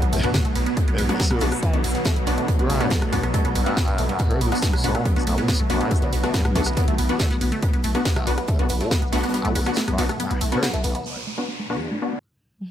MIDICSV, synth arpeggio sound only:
0, 0, Header, 1, 2, 480
1, 0, Start_track
1, 0, Key_signature, 2, "minor"
1, 0, Tempo, 428571
1, 862, Time_signature, 4, 2, 24, 8
1, 13657, End_track
2, 0, Start_track
2, 0, Title_t, "Synth arpeggio sound"
2, 0, Program_c, 0, 84
2, 24, Note_on_c, 0, 59, 74
2, 99, Note_off_c, 0, 59, 0
2, 141, Note_on_c, 0, 57, 80
2, 219, Note_off_c, 0, 57, 0
2, 263, Note_on_c, 0, 59, 76
2, 339, Note_off_c, 0, 59, 0
2, 381, Note_on_c, 0, 59, 88
2, 459, Note_off_c, 0, 59, 0
2, 504, Note_on_c, 0, 57, 82
2, 579, Note_off_c, 0, 57, 0
2, 623, Note_on_c, 0, 59, 74
2, 700, Note_off_c, 0, 59, 0
2, 745, Note_on_c, 0, 59, 79
2, 820, Note_off_c, 0, 59, 0
2, 863, Note_on_c, 0, 57, 90
2, 940, Note_off_c, 0, 57, 0
2, 985, Note_on_c, 0, 59, 77
2, 1060, Note_off_c, 0, 59, 0
2, 1103, Note_on_c, 0, 59, 82
2, 1180, Note_off_c, 0, 59, 0
2, 1224, Note_on_c, 0, 57, 75
2, 1299, Note_off_c, 0, 57, 0
2, 1343, Note_on_c, 0, 59, 83
2, 1420, Note_off_c, 0, 59, 0
2, 1465, Note_on_c, 0, 59, 77
2, 1540, Note_off_c, 0, 59, 0
2, 1582, Note_on_c, 0, 57, 78
2, 1660, Note_off_c, 0, 57, 0
2, 1705, Note_on_c, 0, 59, 78
2, 1780, Note_off_c, 0, 59, 0
2, 1822, Note_on_c, 0, 59, 86
2, 1900, Note_off_c, 0, 59, 0
2, 1944, Note_on_c, 0, 57, 75
2, 2019, Note_off_c, 0, 57, 0
2, 2062, Note_on_c, 0, 59, 79
2, 2139, Note_off_c, 0, 59, 0
2, 2184, Note_on_c, 0, 59, 76
2, 2259, Note_off_c, 0, 59, 0
2, 2302, Note_on_c, 0, 57, 87
2, 2380, Note_off_c, 0, 57, 0
2, 2423, Note_on_c, 0, 59, 80
2, 2499, Note_off_c, 0, 59, 0
2, 2540, Note_on_c, 0, 59, 78
2, 2619, Note_off_c, 0, 59, 0
2, 2662, Note_on_c, 0, 57, 85
2, 2738, Note_off_c, 0, 57, 0
2, 2781, Note_on_c, 0, 59, 92
2, 2859, Note_off_c, 0, 59, 0
2, 2904, Note_on_c, 0, 59, 84
2, 2979, Note_off_c, 0, 59, 0
2, 3022, Note_on_c, 0, 57, 79
2, 3100, Note_off_c, 0, 57, 0
2, 3144, Note_on_c, 0, 59, 74
2, 3219, Note_off_c, 0, 59, 0
2, 3262, Note_on_c, 0, 59, 83
2, 3339, Note_off_c, 0, 59, 0
2, 3384, Note_on_c, 0, 57, 75
2, 3459, Note_off_c, 0, 57, 0
2, 3502, Note_on_c, 0, 59, 80
2, 3580, Note_off_c, 0, 59, 0
2, 3624, Note_on_c, 0, 59, 76
2, 3699, Note_off_c, 0, 59, 0
2, 3741, Note_on_c, 0, 57, 89
2, 3819, Note_off_c, 0, 57, 0
2, 3863, Note_on_c, 0, 59, 79
2, 3939, Note_off_c, 0, 59, 0
2, 3981, Note_on_c, 0, 59, 79
2, 4059, Note_off_c, 0, 59, 0
2, 4103, Note_on_c, 0, 57, 81
2, 4179, Note_off_c, 0, 57, 0
2, 4221, Note_on_c, 0, 59, 82
2, 4299, Note_off_c, 0, 59, 0
2, 4344, Note_on_c, 0, 59, 83
2, 4420, Note_off_c, 0, 59, 0
2, 4463, Note_on_c, 0, 57, 77
2, 4540, Note_off_c, 0, 57, 0
2, 4583, Note_on_c, 0, 59, 83
2, 4659, Note_off_c, 0, 59, 0
2, 4701, Note_on_c, 0, 59, 86
2, 4779, Note_off_c, 0, 59, 0
2, 4822, Note_on_c, 0, 57, 82
2, 4898, Note_off_c, 0, 57, 0
2, 4940, Note_on_c, 0, 59, 81
2, 5018, Note_off_c, 0, 59, 0
2, 5062, Note_on_c, 0, 59, 80
2, 5139, Note_off_c, 0, 59, 0
2, 5181, Note_on_c, 0, 57, 85
2, 5259, Note_off_c, 0, 57, 0
2, 5302, Note_on_c, 0, 59, 75
2, 5379, Note_off_c, 0, 59, 0
2, 5422, Note_on_c, 0, 59, 76
2, 5500, Note_off_c, 0, 59, 0
2, 5544, Note_on_c, 0, 57, 79
2, 5619, Note_off_c, 0, 57, 0
2, 5662, Note_on_c, 0, 59, 82
2, 5740, Note_off_c, 0, 59, 0
2, 5784, Note_on_c, 0, 59, 75
2, 5859, Note_off_c, 0, 59, 0
2, 5903, Note_on_c, 0, 57, 78
2, 5980, Note_off_c, 0, 57, 0
2, 6025, Note_on_c, 0, 59, 74
2, 6100, Note_off_c, 0, 59, 0
2, 6144, Note_on_c, 0, 59, 85
2, 6221, Note_off_c, 0, 59, 0
2, 6267, Note_on_c, 0, 57, 83
2, 6341, Note_off_c, 0, 57, 0
2, 6384, Note_on_c, 0, 59, 74
2, 6461, Note_off_c, 0, 59, 0
2, 6507, Note_on_c, 0, 59, 80
2, 6581, Note_off_c, 0, 59, 0
2, 6625, Note_on_c, 0, 57, 88
2, 6701, Note_off_c, 0, 57, 0
2, 6747, Note_on_c, 0, 59, 81
2, 6821, Note_off_c, 0, 59, 0
2, 6865, Note_on_c, 0, 59, 77
2, 6941, Note_off_c, 0, 59, 0
2, 6986, Note_on_c, 0, 57, 76
2, 7060, Note_off_c, 0, 57, 0
2, 7104, Note_on_c, 0, 59, 88
2, 7181, Note_off_c, 0, 59, 0
2, 7224, Note_on_c, 0, 59, 79
2, 7299, Note_off_c, 0, 59, 0
2, 7344, Note_on_c, 0, 57, 78
2, 7420, Note_off_c, 0, 57, 0
2, 7465, Note_on_c, 0, 59, 79
2, 7540, Note_off_c, 0, 59, 0
2, 7583, Note_on_c, 0, 59, 85
2, 7660, Note_off_c, 0, 59, 0
2, 7705, Note_on_c, 0, 57, 81
2, 7780, Note_off_c, 0, 57, 0
2, 7824, Note_on_c, 0, 59, 81
2, 7900, Note_off_c, 0, 59, 0
2, 7944, Note_on_c, 0, 59, 78
2, 8020, Note_off_c, 0, 59, 0
2, 8062, Note_on_c, 0, 57, 86
2, 8140, Note_off_c, 0, 57, 0
2, 8183, Note_on_c, 0, 59, 83
2, 8259, Note_off_c, 0, 59, 0
2, 8301, Note_on_c, 0, 59, 80
2, 8379, Note_off_c, 0, 59, 0
2, 8422, Note_on_c, 0, 57, 85
2, 8499, Note_off_c, 0, 57, 0
2, 8539, Note_on_c, 0, 59, 90
2, 8618, Note_off_c, 0, 59, 0
2, 8662, Note_on_c, 0, 59, 80
2, 8738, Note_off_c, 0, 59, 0
2, 8781, Note_on_c, 0, 57, 81
2, 8859, Note_off_c, 0, 57, 0
2, 8903, Note_on_c, 0, 59, 75
2, 8979, Note_off_c, 0, 59, 0
2, 9021, Note_on_c, 0, 59, 82
2, 9099, Note_off_c, 0, 59, 0
2, 9142, Note_on_c, 0, 57, 79
2, 9218, Note_off_c, 0, 57, 0
2, 9261, Note_on_c, 0, 59, 77
2, 9339, Note_off_c, 0, 59, 0
2, 9382, Note_on_c, 0, 59, 78
2, 9458, Note_off_c, 0, 59, 0
2, 9501, Note_on_c, 0, 57, 86
2, 9579, Note_off_c, 0, 57, 0
2, 9623, Note_on_c, 0, 59, 79
2, 9699, Note_off_c, 0, 59, 0
2, 9742, Note_on_c, 0, 59, 81
2, 9820, Note_off_c, 0, 59, 0
2, 9863, Note_on_c, 0, 57, 76
2, 9939, Note_off_c, 0, 57, 0
2, 9981, Note_on_c, 0, 59, 84
2, 10059, Note_off_c, 0, 59, 0
2, 10101, Note_on_c, 0, 59, 78
2, 10178, Note_off_c, 0, 59, 0
2, 10219, Note_on_c, 0, 57, 79
2, 10298, Note_off_c, 0, 57, 0
2, 10341, Note_on_c, 0, 59, 78
2, 10418, Note_off_c, 0, 59, 0
2, 10459, Note_on_c, 0, 59, 85
2, 10538, Note_off_c, 0, 59, 0
2, 10581, Note_on_c, 0, 57, 80
2, 10658, Note_off_c, 0, 57, 0
2, 10699, Note_on_c, 0, 59, 82
2, 10778, Note_off_c, 0, 59, 0
2, 10821, Note_on_c, 0, 59, 77
2, 10898, Note_off_c, 0, 59, 0
2, 10941, Note_on_c, 0, 57, 86
2, 11019, Note_off_c, 0, 57, 0
2, 11062, Note_on_c, 0, 59, 76
2, 11139, Note_off_c, 0, 59, 0
2, 11181, Note_on_c, 0, 59, 75
2, 11259, Note_off_c, 0, 59, 0
2, 11305, Note_on_c, 0, 57, 80
2, 11380, Note_off_c, 0, 57, 0
2, 11422, Note_on_c, 0, 59, 87
2, 11500, Note_off_c, 0, 59, 0
2, 11543, Note_on_c, 0, 59, 80
2, 11619, Note_off_c, 0, 59, 0
2, 11662, Note_on_c, 0, 57, 82
2, 11740, Note_off_c, 0, 57, 0
2, 11784, Note_on_c, 0, 59, 81
2, 11860, Note_off_c, 0, 59, 0
2, 11903, Note_on_c, 0, 59, 85
2, 11980, Note_off_c, 0, 59, 0
2, 12024, Note_on_c, 0, 57, 81
2, 12099, Note_off_c, 0, 57, 0
2, 12144, Note_on_c, 0, 59, 76
2, 12220, Note_off_c, 0, 59, 0
2, 12265, Note_on_c, 0, 59, 80
2, 12340, Note_off_c, 0, 59, 0
2, 12383, Note_on_c, 0, 59, 84
2, 12460, Note_off_c, 0, 59, 0
2, 12505, Note_on_c, 0, 59, 78
2, 12580, Note_off_c, 0, 59, 0
2, 12624, Note_on_c, 0, 57, 76
2, 12701, Note_off_c, 0, 57, 0
2, 12746, Note_on_c, 0, 59, 71
2, 12820, Note_off_c, 0, 59, 0
2, 12864, Note_on_c, 0, 59, 80
2, 12941, Note_off_c, 0, 59, 0
2, 12986, Note_on_c, 0, 57, 72
2, 13060, Note_off_c, 0, 57, 0
2, 13103, Note_on_c, 0, 59, 76
2, 13180, Note_off_c, 0, 59, 0
2, 13225, Note_on_c, 0, 59, 74
2, 13300, Note_off_c, 0, 59, 0
2, 13343, Note_on_c, 0, 57, 83
2, 13420, Note_off_c, 0, 57, 0
2, 13465, Note_on_c, 0, 59, 74
2, 13540, Note_off_c, 0, 59, 0
2, 13585, Note_on_c, 0, 59, 75
2, 13657, Note_off_c, 0, 59, 0
2, 13657, End_track
0, 0, End_of_file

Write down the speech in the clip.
and and so Romanticizing of, you know. Right, and, mm-hmm. and, and I, I and I heard those two songs, and I wasn't surprised that Yemless Egg and B actually won that that award. Mm-hmm. I wasn't surprised when I heard it. I was like, "Yo,